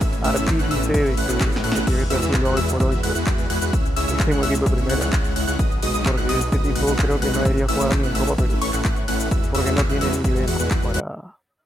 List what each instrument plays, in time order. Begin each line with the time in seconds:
Already playing: analog synth pad B3
0.01 analog synth pad A3 C#4, supersaw synth A3 C#4 E4 B4 E5, synth pluck E6, kick, closed hi-hat, ride, shaker
0.13 closed hi-hat, shaker
0.24 detuned saw bass A1, supersaw synth A3 C#4 E4 B4 E5, synth pluck E6, open hi-hat
0.36 detuned saw bass A1, supersaw synth A3 C#4 E4 B4 E5, synth pluck E6, closed hi-hat, shaker
0.48 kick, clap, closed hi-hat, ride, shaker
0.59 detuned saw bass A1, supersaw synth A3 C#4 E4 B4 F#5, synth pluck F#6, closed hi-hat, shaker
0.71 detuned saw bass A1, supersaw synth A3 C#4 E4 B4 E5, synth pluck E6, open hi-hat
0.83 closed hi-hat, shaker
0.94 supersaw synth A3 C#4 E4 B4 E5, synth pluck E6, kick, closed hi-hat, ride, shaker
1.06 closed hi-hat, shaker
1.17 detuned saw bass A1, supersaw synth A3 C#4 E4 B4 F#5, synth pluck F#6, open hi-hat
1.29 detuned saw bass A1, supersaw synth A3 C#4 E4 B4 F#5, synth pluck F#6, clap, closed hi-hat, shaker
1.41 detuned saw bass A1, supersaw synth A3 C#4 E4 B4 F#5, synth pluck F#6, kick, snare, clap, closed hi-hat, ride, shaker
1.52 snare, closed hi-hat, shaker
1.64 detuned saw bass A2, supersaw synth A3 C#4 E4 B4 F#5, synth pluck F#6, open hi-hat
1.72 detuned saw bass A1, supersaw synth A3 C#4 E4 B4 F#5, synth pluck F#6, snare, closed hi-hat
1.76 shaker
1.87 detuned saw bass E2, supersaw synth G#3 E4 F#4 B4 E5, synth pluck E6, kick, closed hi-hat, crash, ride, shaker
1.99 shaker
2.10 detuned saw bass E2, supersaw synth G#3 E4 F#4 B4 E5, synth pluck E6, open hi-hat, ride
2.22 detuned saw bass E2, supersaw synth G#3 E4 F#4 B4 E5, synth pluck E6, closed hi-hat, shaker
2.34 kick, clap, closed hi-hat, ride, shaker
2.45 detuned saw bass E2, supersaw synth G#3 E4 F#4 B4 F#5, synth pluck F#6, closed hi-hat, shaker
2.57 detuned saw bass E2, supersaw synth G#3 E4 F#4 B4 E5, synth pluck E6, open hi-hat, ride
2.69 closed hi-hat, shaker
2.80 detuned saw bass E2, supersaw synth G#3 E4 F#4 B4 E5, synth pluck E6, kick, closed hi-hat, ride, shaker
2.92 closed hi-hat, shaker
3.03 detuned saw bass E2, supersaw synth G#3 E4 F#4 B4 F#5, synth pluck F#6, open hi-hat, ride
3.15 detuned saw bass E2, supersaw synth G#3 E4 F#4 B4 F#5, synth pluck F#6, closed hi-hat, shaker
3.27 detuned saw bass E2, supersaw synth G#3 E4 F#4 B4 F#5, synth pluck F#6, kick, clap, closed hi-hat, ride, shaker
3.38 closed hi-hat, shaker
3.50 detuned saw bass E2, supersaw synth G#3 E4 F#4 B4 F#5, synth pluck F#6, open hi-hat, ride
3.62 detuned saw bass E2, supersaw synth G#3 E4 F#4 B4 F#5, synth pluck F#6, closed hi-hat, shaker
3.73 supersaw synth G#3 C#4 E4 C#5 E5, synth pluck E6, kick, closed hi-hat, ride, shaker
3.85 shaker
3.96 detuned saw bass C#2, supersaw synth G#3 C#4 E4 C#5 E5, synth pluck E6, open hi-hat, ride
4.08 detuned saw bass C#2, supersaw synth G#3 C#4 E4 C#5 E5, synth pluck E6, closed hi-hat, shaker
4.20 kick, clap, closed hi-hat, ride, shaker
4.31 detuned saw bass C#2, supersaw synth G#3 C#4 E4 C#5 F#5, synth pluck F#6, closed hi-hat, shaker
4.43 detuned saw bass C#2, supersaw synth G#3 C#4 E4 C#5 E5, synth pluck E6, open hi-hat, ride
4.55 closed hi-hat, shaker
4.66 detuned saw bass C#2, supersaw synth G#3 C#4 E4 C#5 E5, synth pluck E6, kick, closed hi-hat, ride, shaker
4.78 closed hi-hat, shaker
4.89 detuned saw bass C#2, supersaw synth G#3 C#4 E4 C#5 F#5, synth pluck F#6, open hi-hat, ride
5.01 detuned saw bass C#2, supersaw synth G#3 C#4 E4 C#5 F#5, synth pluck F#6, clap, closed hi-hat, shaker
5.13 supersaw synth G#3 C#4 E4 C#5 F#5, synth pluck F#6, kick, clap, closed hi-hat, ride, shaker
5.24 closed hi-hat, shaker
5.36 detuned saw bass C#2, supersaw synth G#3 C#4 E4 C#5 F#5, synth pluck F#6, open hi-hat, ride
5.48 detuned saw bass C#2, supersaw synth G#3 C#4 E4 C#5 F#5, synth pluck F#6, closed hi-hat, shaker
5.59 detuned saw bass B1, supersaw synth G#3 D#4 F#4 B4 D#5, synth pluck D#6, kick, closed hi-hat, ride, shaker
5.71 shaker
5.82 detuned saw bass B1, supersaw synth G#3 D#4 F#4 B4 D#5, synth pluck D#6, open hi-hat, ride
5.94 detuned saw bass B1, supersaw synth G#3 D#4 F#4 B4 D#5, synth pluck D#6, closed hi-hat, shaker
6.06 kick, clap, closed hi-hat, ride, shaker
6.17 detuned saw bass B1, supersaw synth G#3 D#4 F#4 B4 F#5, synth pluck F#6, closed hi-hat, shaker
6.29 detuned saw bass B1, supersaw synth G#3 D#4 F#4 B4 D#5, synth pluck D#6, open hi-hat, ride
6.41 closed hi-hat, shaker
6.52 detuned saw bass B1, supersaw synth G#3 D#4 F#4 B4 D#5, synth pluck D#6, kick, closed hi-hat, ride, shaker
6.64 closed hi-hat, shaker
6.75 detuned saw bass B1, supersaw synth G#3 D#4 F#4 B4 F#5, synth pluck F#6, open hi-hat, ride
6.87 detuned saw bass B1, supersaw synth G#3 D#4 F#4 B4 F#5, synth pluck F#6, closed hi-hat, shaker
6.99 supersaw synth G#3 D#4 F#4 B4 F#5, synth pluck F#6, kick, clap, closed hi-hat, ride, shaker
7.10 closed hi-hat, shaker
7.22 detuned saw bass B1, supersaw synth G#3 D#4 F#4 B4 F#5, synth pluck F#6, open hi-hat, ride
7.34 detuned saw bass B1, supersaw synth G#3 D#4 F#4 B4 F#5, synth pluck F#6, closed hi-hat, shaker
7.45 supersaw synth A3 C#4 E4 B4 E5, synth pluck E6, kick, closed hi-hat, ride, shaker
7.57 shaker
7.68 detuned saw bass A1, supersaw synth A3 C#4 E4 B4 E5, synth pluck E6, open hi-hat, ride
7.80 detuned saw bass A1, supersaw synth A3 C#4 E4 B4 E5, synth pluck E6, closed hi-hat, shaker
7.92 kick, clap, closed hi-hat, ride, shaker
8.03 detuned saw bass A1, supersaw synth A3 C#4 E4 B4 F#5, synth pluck F#6, closed hi-hat, shaker
8.15 detuned saw bass A1, supersaw synth A3 C#4 E4 B4 E5, synth pluck E6, open hi-hat, ride
8.27 closed hi-hat, shaker
8.38 supersaw synth A3 C#4 E4 B4 E5, synth pluck E6, kick, closed hi-hat, ride, shaker
8.50 closed hi-hat, shaker
8.61 detuned saw bass A1, supersaw synth A3 C#4 E4 B4 C#5, synth pluck C#6, open hi-hat, ride
8.73 detuned saw bass A1, supersaw synth A3 C#4 E4 B4 F#5, synth pluck F#6, clap, closed hi-hat, shaker
8.85 detuned saw bass A2, supersaw synth A3 C#4 E4 B4 F#5, synth pluck F#6, kick, clap, closed hi-hat, ride, shaker
8.96 closed hi-hat, shaker
9.08 detuned saw bass A1, supersaw synth A3 C#4 E4 B4 F#5, synth pluck F#6, open hi-hat, ride
9.20 closed hi-hat, shaker
9.31 detuned saw bass E2, supersaw synth G#3 E4 F#4 B4 E5, synth pluck E6, kick, closed hi-hat, ride, shaker
9.44 shaker
9.54 detuned saw bass E2, supersaw synth G#3 E4 F#4 B4 E5, synth pluck E6, open hi-hat, ride
9.66 detuned saw bass E2, supersaw synth G#3 E4 F#4 B4 E5, synth pluck E6, closed hi-hat, shaker
9.78 kick, clap, closed hi-hat, ride, shaker
9.89 detuned saw bass E2, supersaw synth G#3 E4 F#4 B4 F#5, synth pluck F#6, closed hi-hat, shaker
10.01 detuned saw bass E2, supersaw synth G#3 E4 F#4 B4 E5, synth pluck E6, open hi-hat, ride
10.13 closed hi-hat, shaker
10.24 supersaw synth G#3 E4 F#4 B4 E5, synth pluck E6, kick, closed hi-hat, ride, shaker
10.36 closed hi-hat, shaker
10.48 detuned saw bass E2, supersaw synth G#3 E4 F#4 B4 F#5, synth pluck F#6, open hi-hat, ride
10.59 detuned saw bass E2, supersaw synth G#3 E4 F#4 B4 F#5, synth pluck F#6, closed hi-hat, shaker
10.71 detuned saw bass E2, supersaw synth G#3 E4 F#4 B4 F#5, synth pluck F#6, kick, clap, closed hi-hat, ride, shaker
10.82 closed hi-hat, shaker
10.94 detuned saw bass E2, supersaw synth G#3 E4 F#4 B4 F#5, synth pluck F#6, open hi-hat, ride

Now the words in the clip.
artífice de que, de que Beto da Silva hoy por hoy, pues, esté en un equipo de primera. Porque ese tipo creo que no debería jugar ni en Copa Perú, porque no tiene el nivel como para,